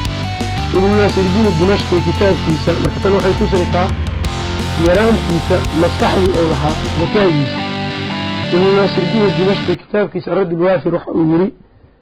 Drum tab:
CC |x-x-x-x-x-x-x-x-|x-x-x-x-x-x-x-x-|x-x-x-x---------|x---------------|
HH |----------------|----------------|----------------|----o---o---o---|
SD |----o-------o---|----o-------o---|----o---o-------|----o-------o---|
T2 |----------------|----------------|------------o---|----------------|
FT |----------------|----------------|--------------o-|----------------|
BD |o---------------|----------------|o---------------|o------oo-------|

CC |----------------|----------------|----------------|
HH |o---o-----------|----------------|----------------|
SD |----o---o-o-o-o-|----------------|----------------|
T2 |----------------|----------------|----------------|
FT |----------------|----------------|----------------|
BD |o------oo-------|----------------|----------------|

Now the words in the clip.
Ibnu naasiridiin dimashqi kitaabkiisa marka tan waxay tusaysaa yaraantiisa maskaxdii ou lahaa dakaagiisa ibnu naasiridiin dimashqi kitaabkiisa radd lwaafir waxa uu yiri